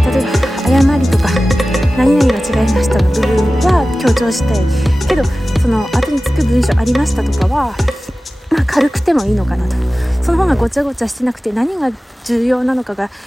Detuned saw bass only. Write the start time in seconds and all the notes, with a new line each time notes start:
Already playing: D2
0.67 E2
1.37 A1
1.83 B1
2.53 C#2
3.69 B1
4.40 C#2
5.10 F#1
5.56 B1
6.25 C#2
9.27 B1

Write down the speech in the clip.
例えば誤りとか何々が違いましたの部分は強調したいけどその後につく文章ありましたとかは、まあ、軽くてもいいのかなと。その方がごちゃごちゃしてなくて何が重要なのかが